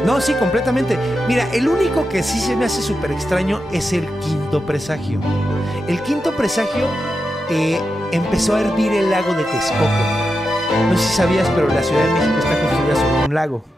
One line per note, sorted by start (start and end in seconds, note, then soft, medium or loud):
0.00 0.60 C2 medium
0.00 0.60 C3 medium
0.00 0.13 C4 medium
0.00 0.17 A4 loud
0.00 0.13 E5 medium
0.00 0.14 A5 medium
0.15 0.63 D4 medium
0.15 0.40 C5 loud
0.15 0.64 F#5 medium
0.15 0.63 A5 medium
0.41 0.51 C5 loud
0.63 1.64 B1 medium
0.63 1.63 B2 medium
0.63 1.12 D4 medium
0.63 1.12 G5 medium
0.63 1.13 G5 medium
0.79 0.84 G4 loud
0.92 1.15 A4 loud
1.13 1.62 D4 medium
1.13 1.27 B4 loud
1.13 1.63 G5 medium
1.13 1.62 G5 medium
1.41 1.51 G4 loud
1.63 2.12 C2 medium
1.63 2.12 C3 medium
1.63 2.12 E4 medium
1.63 1.89 A4 loud
1.63 2.12 G5 medium
1.63 2.13 A5 medium
1.90 2.01 A4 loud
2.13 2.62 C#2 medium
2.13 2.63 C#3 medium
2.13 2.62 E4 medium
2.13 2.62 G5 medium
2.13 2.63 A5 medium
2.28 2.33 E4 medium
2.40 2.66 F#4 loud
2.63 3.66 D2 medium
2.63 3.66 D3 medium
2.63 3.14 D4 medium
2.63 2.89 G4 medium
2.63 3.13 G5 medium
2.63 3.16 B5 medium
2.90 3.01 E4 medium
3.14 3.65 D4 medium
3.14 3.44 F#4 medium
3.14 3.66 A5 medium
3.14 3.66 C6 medium
3.42 3.67 A4 medium
3.64 4.99 G1 medium
3.64 5.00 G2 medium
3.64 3.73 G2 soft
3.64 5.00 D4 medium
3.64 4.95 G4 medium
3.64 4.99 G5 medium
3.64 5.03 B5 medium
3.74 3.81 G2 soft
3.82 3.89 G2 soft
3.90 3.96 G2 soft
3.97 4.03 G2 soft
4.04 4.11 G2 soft
4.12 4.19 G2 soft
4.21 4.28 G2 soft
4.30 4.35 G2 soft
4.36 4.44 G2 medium
4.45 4.51 G2 medium
4.52 4.58 G2 medium
4.60 4.65 G2 medium
4.67 4.74 G2 medium
4.75 4.82 G2 medium
4.83 4.89 G2 medium
4.90 4.97 G2 medium
4.98 5.04 G2 loud
5.05 5.12 G2 loud
5.13 5.21 G2 loud
5.22 5.65 G1 medium
5.22 5.94 G2 loud
5.22 5.65 G2 medium
5.22 5.70 G3 medium
5.22 5.46 B3 medium
5.22 5.46 D4 medium
5.22 5.71 D4 medium
5.22 5.70 B4 medium
5.22 5.47 B4 medium
5.48 5.59 F#4 medium
5.48 5.56 A4 medium
5.48 5.57 C5 medium
5.48 5.72 F#5 medium
5.72 6.23 G3 medium
5.72 6.23 D4 medium
5.72 5.98 G4 medium
5.72 5.78 B4 medium
5.72 6.22 B4 medium
5.72 6.23 B4 medium
5.72 5.99 G5 medium
5.98 6.26 A4 medium
5.98 6.04 C5 medium
5.98 6.24 A5 loud
6.23 6.73 G3 medium
6.23 6.73 D4 medium
6.23 6.75 B4 medium
6.23 6.50 B4 medium
6.23 6.29 D5 medium
6.23 6.73 D5 medium
6.23 6.48 B5 medium
6.48 6.76 D5 loud
6.48 6.54 F#5 medium
6.48 6.73 D6 loud
6.72 7.15 F#1 medium
6.72 7.14 F#2 medium
6.72 7.72 A3 medium
6.72 6.96 C4 medium
6.72 6.96 D4 medium
6.72 7.72 D4 medium
6.72 7.51 B4 loud
6.72 7.72 C5 medium
6.72 7.48 D5 loud
6.72 7.23 E5 medium
6.72 7.47 B5 loud
7.23 7.48 D5 medium
7.47 7.74 A4 medium
7.47 7.73 C5 medium
7.47 7.56 C5 medium
7.47 7.73 A5 medium
7.72 8.15 G1 medium
7.72 8.14 G2 medium
7.72 8.23 G3 medium
7.72 7.96 B3 medium
7.72 7.96 D4 medium
7.72 8.22 D4 medium
7.72 7.97 G4 loud
7.72 7.95 B4 medium
7.72 8.22 B4 medium
7.72 8.21 B4 medium
7.72 7.81 G5 medium
7.96 8.09 G4 medium
7.96 8.21 B4 medium
7.96 8.23 G5 medium
8.22 8.64 A1 medium
8.22 8.64 A2 medium
8.22 8.71 E3 medium
8.22 8.46 A3 medium
8.22 8.46 C4 medium
8.22 8.71 E4 medium
8.22 8.47 A4 medium
8.22 8.71 C5 medium
8.46 8.59 G4 medium
8.46 8.52 B4 medium
8.46 8.71 D5 medium
8.46 8.71 G5 loud
8.70 9.19 E3 medium
8.70 9.20 E4 medium
8.70 8.97 A4 medium
8.70 8.96 C5 medium
8.70 9.20 C5 medium
8.70 9.22 C5 medium
8.70 8.97 A5 loud
8.94 9.09 B4 medium
8.94 9.20 D5 medium
8.94 9.21 B5 loud
9.20 9.72 C5 medium
9.20 9.46 C5 loud
9.20 9.44 E5 medium
9.20 10.21 E5 loud
9.20 9.29 C6 loud
9.44 9.73 E5 loud
9.44 9.70 G5 loud
9.44 9.71 E6 loud
9.70 10.13 G#1 loud
9.70 10.12 G#2 medium
9.70 10.68 E3 medium
9.70 9.94 B3 medium
9.70 9.94 E4 medium
9.70 10.71 B4 medium
9.70 10.47 D5 loud
9.70 10.46 G#5 loud
9.70 10.44 D6 loud
10.20 10.46 B4 loud
10.45 10.69 B4 loud
10.45 10.69 D5 loud
10.45 10.71 D5 loud
10.45 10.69 B5 loud
10.69 11.11 A1 loud
10.69 11.11 A2 loud
10.69 11.17 E3 medium
10.69 10.93 C4 loud
10.69 10.93 E4 loud
10.69 11.17 E4 medium
10.69 10.81 A4 loud
10.69 10.94 C5 loud
10.69 11.18 C5 medium
10.69 11.19 C5 loud
10.69 10.94 A5 loud
10.95 11.06 A4 loud
10.95 11.19 C5 loud
10.95 11.20 A5 loud
11.18 11.27 E1 loud
11.18 11.28 E2 loud
11.18 11.67 E3 medium
11.18 11.28 C4 medium
11.18 11.26 E4 loud
11.18 11.68 E4 medium
11.18 11.51 C5 medium
11.18 11.45 E5 loud
11.43 11.52 E1 loud
11.43 11.52 E2 loud
11.43 11.52 C4 medium
11.43 11.52 E4 medium
11.43 11.71 F4 loud
11.43 11.49 A4 loud
11.43 11.53 D5 loud
11.43 11.51 F5 loud
11.68 11.77 E1 loud
11.68 11.77 E2 loud
11.68 12.18 E3 medium
11.68 11.77 C4 medium
11.68 12.18 E4 loud
11.68 11.78 E4 medium
11.68 11.96 G4 loud
11.68 11.91 C5 medium
11.68 12.21 C5 loud
11.68 12.19 C5 loud
11.68 11.77 G5 loud
11.92 12.02 E1 loud
11.92 12.03 E2 loud
11.92 12.20 A4 loud
11.92 12.19 C5 loud
11.92 12.18 A5 loud
11.96 12.04 C4 medium
11.96 12.04 E4 loud
12.18 12.27 D2 loud
12.18 12.28 D2 loud
12.18 12.69 F3 loud
12.18 12.69 D4 loud
12.18 12.28 D4 medium
12.18 12.28 F4 medium
12.18 12.70 B4 loud
12.18 12.69 B4 loud
12.18 12.43 B4 loud
12.18 12.44 D5 loud
12.18 12.27 B5 loud
12.42 12.51 D2 loud
12.42 12.52 D2 loud
12.42 12.52 D4 medium
12.42 12.53 F4 loud
12.42 12.69 D5 loud
12.42 12.68 F5 loud
12.42 12.68 D6 loud
12.67 12.77 C2 loud
12.67 13.27 C3 loud
12.67 12.77 C3 loud
12.67 13.27 E3 loud
12.67 13.27 E4 loud
12.67 12.79 E4 loud
12.67 13.27 G4 loud
12.67 12.78 G4 loud
12.67 13.27 C5 loud
12.92 13.02 C2 loud
12.92 13.01 C3 loud
12.92 13.06 A4 loud
12.92 12.98 C5 loud
12.92 13.17 A5 loud
12.97 13.05 E4 medium
12.97 13.05 G4 medium
13.18 13.27 C2 loud
13.18 13.26 C3 loud
13.18 13.27 G4 medium
13.18 13.27 B4 medium
13.18 13.27 D5 loud
13.18 13.27 B5 loud
13.22 13.27 E4 medium